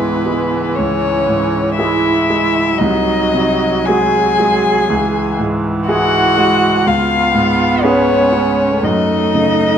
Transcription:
0.00 0.73 C#2 soft
0.00 1.28 G#2 soft
0.00 2.75 E3 soft
0.00 0.22 G#3 soft
0.00 0.79 B3 soft
0.00 0.22 E4 soft
0.00 0.22 G#4 soft
0.00 0.77 B4 soft
0.26 1.07 G#3 soft
0.75 2.76 C#2 soft
0.75 1.77 C#4 soft
0.75 1.75 C#5 soft
1.28 2.08 G#2 soft
1.76 2.25 G#3 soft
1.76 2.79 E4 soft
1.76 2.25 E4 soft
1.76 2.25 G#4 soft
1.76 2.80 E5 soft
2.30 2.80 G#3 soft
2.78 4.85 C2 soft
2.78 4.91 F#3 soft
2.78 3.89 D#4 soft
2.78 3.88 D#5 medium
3.34 4.19 C3 soft
3.86 4.35 G#3 soft
3.86 4.35 F#4 soft
3.86 5.38 G#4 soft
3.86 4.36 G#4 soft
3.86 5.38 G#5 medium
4.40 4.89 G#3 soft
4.89 6.82 C#2 soft
4.89 6.87 E3 soft
5.39 6.18 G#2 soft
5.88 6.33 G#3 soft
5.88 6.33 E4 soft
5.88 6.88 F#4 medium
5.88 6.34 G#4 soft
5.88 6.89 F#5 medium
6.37 6.86 G#3 soft
6.85 8.79 C#2 soft
6.85 8.82 B3 soft
6.85 7.87 F4 soft
6.85 7.85 F5 medium
7.34 8.13 G#2 soft
7.83 8.29 C#4 soft
7.83 8.85 C#4 soft
7.83 8.29 G#4 soft
7.83 8.29 B4 soft
7.83 8.86 C#5 medium
8.33 8.83 C#4 soft
8.82 9.78 F#2 soft
8.82 9.78 A3 soft
8.82 9.78 D#4 soft
8.82 9.78 D#5 medium
9.35 9.78 C#3 soft

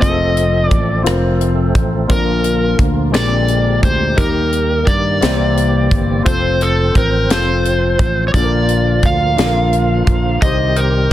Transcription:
0.00 2.07 F3 medium
0.00 2.08 A3 soft
0.00 2.06 C4 soft
0.00 0.96 C4 medium
0.00 0.96 F4 soft
0.00 0.09 G#4 soft
0.00 2.08 A4 medium
0.00 0.68 D#5 medium
0.00 kick medium
0.00 closed hi-hat medium
0.10 1.01 A4 medium
0.37 closed hi-hat soft
0.68 1.03 A1 medium
0.68 1.01 D5 medium
0.68 kick medium
0.68 closed hi-hat soft
1.03 1.71 F1 medium
1.03 1.99 C4 medium
1.03 2.00 F4 medium
1.03 1.12 A#4 medium
1.03 closed hi-hat medium
1.07 cross-stick medium
1.12 2.04 C5 medium
1.41 closed hi-hat soft
1.75 2.07 A1 medium
1.75 kick medium
1.75 closed hi-hat soft
2.07 2.75 A#1 medium
2.07 3.09 A#2 soft
2.07 4.15 D3 soft
2.07 3.12 F3 soft
2.07 3.12 A#3 soft
2.07 2.15 C4 soft
2.07 3.12 F4 medium
2.07 3.04 F4 medium
2.07 3.05 A#4 medium
2.07 kick medium
2.07 closed hi-hat medium
2.12 3.07 D4 medium
2.12 2.76 A#4 medium
2.44 closed hi-hat soft
2.79 3.13 D2 medium
2.79 kick medium
2.79 closed hi-hat soft
3.12 3.79 A#1 medium
3.12 4.13 A#2 medium
3.12 4.08 G#3 medium
3.12 4.17 G#3 soft
3.12 4.08 C4 medium
3.12 4.17 C4 soft
3.12 4.08 D4 medium
3.12 4.08 G4 soft
3.12 6.23 G4 medium
3.12 4.09 A#4 medium
3.12 3.84 D5 medium
3.12 snare loud
3.12 closed hi-hat medium
3.48 closed hi-hat soft
3.83 4.15 D2 medium
3.83 4.20 C5 medium
3.83 kick medium
3.83 closed hi-hat soft
4.16 4.83 D#2 medium
4.16 5.18 D#3 soft
4.16 5.21 D#3 medium
4.16 5.21 G3 soft
4.16 5.20 A#3 soft
4.16 5.12 D#4 medium
4.16 5.12 G4 medium
4.16 4.89 A#4 medium
4.16 5.13 A#4 medium
4.16 kick medium
4.16 closed hi-hat medium
4.53 closed hi-hat soft
4.87 5.19 G2 medium
4.87 6.22 D5 medium
4.87 kick medium
4.87 closed hi-hat soft
5.21 5.88 C2 medium
5.21 6.22 C3 medium
5.21 6.25 E3 medium
5.21 6.16 A#3 medium
5.21 6.24 A#3 soft
5.21 8.30 C4 soft
5.21 6.16 C4 medium
5.21 6.17 E4 medium
5.21 6.17 G4 soft
5.21 6.17 C5 medium
5.21 snare medium
5.21 closed hi-hat medium
5.57 closed hi-hat soft
5.91 6.23 G1 medium
5.91 kick medium
5.91 closed hi-hat soft
6.23 6.91 F1 medium
6.23 8.31 F3 medium
6.23 7.19 C4 medium
6.23 7.20 F4 soft
6.23 7.21 A4 medium
6.23 8.31 C5 medium
6.23 6.62 C5 medium
6.23 kick medium
6.23 closed hi-hat medium
6.61 6.97 A4 medium
6.61 closed hi-hat soft
6.95 7.30 A1 medium
6.95 7.29 A#4 medium
6.95 kick medium
6.95 closed hi-hat soft
7.30 7.95 F1 medium
7.30 8.24 C4 medium
7.30 8.25 F4 medium
7.30 8.26 A4 medium
7.30 8.28 C5 medium
7.30 snare medium
7.30 closed hi-hat medium
7.65 closed hi-hat soft
7.99 8.31 A1 medium
7.99 kick medium
7.99 closed hi-hat soft
8.28 8.34 C#5 medium
8.34 8.99 A#1 medium
8.34 9.35 A#2 soft
8.34 10.40 D3 medium
8.34 10.40 F3 soft
8.34 10.40 A#3 soft
8.34 9.29 D4 medium
8.34 10.40 F4 medium
8.34 9.29 F4 medium
8.34 8.42 A4 soft
8.34 9.06 D5 medium
8.34 kick loud
8.34 closed hi-hat medium
8.44 9.33 A#4 medium
8.69 closed hi-hat soft
9.03 9.35 D2 medium
9.03 10.47 F5 medium
9.03 kick medium
9.03 closed hi-hat soft
9.37 10.04 A#1 medium
9.37 10.32 D4 medium
9.37 10.32 F4 soft
9.37 9.45 A4 soft
9.37 snare medium
9.37 closed hi-hat medium
9.46 10.37 A#4 medium
9.73 closed hi-hat soft
10.07 10.39 A#1 medium
10.07 kick medium
10.07 closed hi-hat soft
10.42 11.07 C2 medium
10.42 11.13 C3 soft
10.42 11.13 D#3 soft
10.42 11.13 G3 soft
10.42 11.13 C4 soft
10.42 11.13 D#4 medium
10.42 11.13 G4 medium
10.42 11.13 C5 medium
10.42 10.78 D#5 medium
10.42 kick medium
10.42 closed hi-hat medium
10.76 11.12 A#4 medium
10.76 closed hi-hat soft

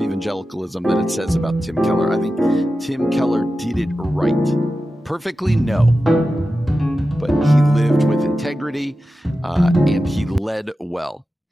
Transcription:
0.84 0.95 F3 medium
0.84 0.95 A3 medium
0.84 0.95 C4 medium
0.84 0.95 E4 medium
0.84 0.95 G4 medium
1.28 1.56 E3 medium
1.59 2.04 C3 medium
1.77 2.16 F3 medium
1.77 2.16 A3 medium
1.77 2.16 C4 medium
1.77 2.16 E4 medium
1.77 2.16 G4 medium
2.38 2.48 F3 medium
2.38 2.48 A#3 medium
2.38 2.48 C4 medium
2.38 2.48 C#4 medium
2.38 2.48 D#4 medium
2.99 3.39 F3 medium
2.99 3.39 A#3 soft
2.99 3.39 C4 medium
2.99 3.39 C#4 medium
2.99 3.39 G#4 medium
3.73 4.01 F3 medium
4.04 4.50 D3 medium
4.22 4.62 F3 medium
4.22 4.62 G#3 medium
4.22 4.62 A#3 medium
4.22 4.62 D4 soft
4.22 4.62 E4 medium
5.45 5.56 A2 medium
5.58 5.75 G2 medium
5.76 5.87 A#2 medium
5.89 6.06 C#3 medium
6.06 6.16 E3 medium
6.06 6.17 E3 loud
6.06 6.16 G3 medium
6.06 6.16 A#3 medium
6.06 6.17 D4 medium
6.06 6.17 E4 medium
6.19 6.37 D3 medium
6.38 6.49 G2 medium
6.49 6.67 A#2 medium
6.67 6.79 D3 loud
6.79 6.97 C#3 medium
6.98 7.09 D3 medium
7.11 7.28 E3 medium
7.28 7.41 C#3 medium
7.28 7.39 F3 medium
7.28 7.39 A3 soft
7.28 7.39 C4 soft
7.28 7.39 D4 medium
7.28 7.39 E4 medium
7.41 8.02 D3 medium
7.89 8.30 F3 medium
7.89 8.30 A3 medium
7.89 8.30 C4 medium
7.89 8.30 D4 medium
7.89 8.30 E4 medium
9.25 9.53 C3 medium
9.56 9.74 F3 loud
9.74 9.85 D3 loud
9.74 9.85 F3 medium
9.74 9.85 G#3 medium
9.74 9.85 C4 medium
9.74 9.85 C#4 medium
9.74 9.85 D#4 medium
9.86 10.04 D#3 medium
10.05 10.16 C#3 medium
10.17 10.34 C3 medium
10.35 10.38 A#2 medium

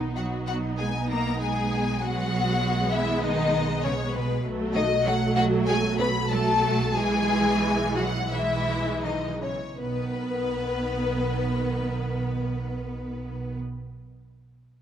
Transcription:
0.00 4.40 B1 loud
0.00 0.14 D#3 medium
0.00 0.12 B3 medium
0.00 0.12 D#4 medium
0.00 0.14 D#4 medium
0.15 0.46 F#3 medium
0.15 1.98 B3 medium
0.15 1.98 D#4 medium
0.15 0.47 F#4 medium
0.15 0.25 F#5 loud
0.47 0.78 F#3 medium
0.47 0.56 F#4 loud
0.47 0.55 F#5 loud
0.78 0.87 G#3 loud
0.78 0.86 G#4 medium
0.78 1.10 G#5 loud
1.10 1.40 A#3 loud
1.10 1.40 A#4 loud
1.10 1.41 A#5 loud
1.40 2.01 G#3 loud
1.40 2.00 G#4 loud
1.40 2.01 G#5 loud
2.00 2.93 F#3 loud
2.00 4.43 G#3 loud
2.00 4.43 B3 loud
2.00 2.91 F#4 loud
2.00 2.93 F#5 loud
2.93 3.23 E3 loud
2.93 3.23 E4 loud
2.93 3.23 E5 loud
3.23 3.83 D#3 loud
3.23 3.84 D#4 loud
3.23 3.84 D#5 loud
3.84 3.92 C#3 loud
3.84 3.92 C#4 loud
3.84 4.14 C#5 loud
4.13 4.43 B2 loud
4.13 4.23 B3 medium
4.13 4.44 B4 loud
4.43 9.51 B1 loud
4.43 5.02 F#3 loud
4.43 5.02 A3 loud
4.74 4.82 D#3 loud
4.74 4.83 D#4 loud
4.74 5.03 D#5 loud
5.03 6.27 F#3 loud
5.03 5.12 F#3 loud
5.03 6.27 A3 loud
5.03 5.14 F#4 loud
5.03 5.34 F#5 loud
5.36 5.66 F#3 loud
5.36 5.45 F#4 loud
5.36 5.44 F#5 loud
5.67 5.75 G#3 loud
5.67 5.76 G#4 loud
5.67 5.98 G#5 loud
5.99 6.07 B3 loud
5.99 6.08 B4 loud
5.99 6.30 B5 loud
6.30 6.94 F#3 loud
6.30 6.94 A3 loud
6.30 6.94 A4 loud
6.30 6.95 A5 loud
6.95 8.29 E3 loud
6.95 8.28 G#3 loud
6.95 7.94 G#3 loud
6.95 7.96 G#4 loud
6.95 7.96 G#5 loud
7.95 8.30 F#3 loud
7.95 8.04 F#4 loud
7.95 8.30 F#5 loud
8.31 9.52 E3 loud
8.31 9.04 E3 loud
8.31 9.52 G#3 loud
8.31 9.02 E4 loud
8.31 9.03 E5 loud
9.03 9.42 D#3 medium
9.03 9.42 D#4 medium
9.03 9.40 D#5 medium
9.41 9.79 C#3 medium
9.41 9.49 C#4 medium
9.41 9.79 C#5 medium
9.78 13.56 B1 loud
9.78 13.56 D#3 medium
9.78 13.55 B3 medium
9.78 13.56 B3 medium
9.78 13.56 B4 loud

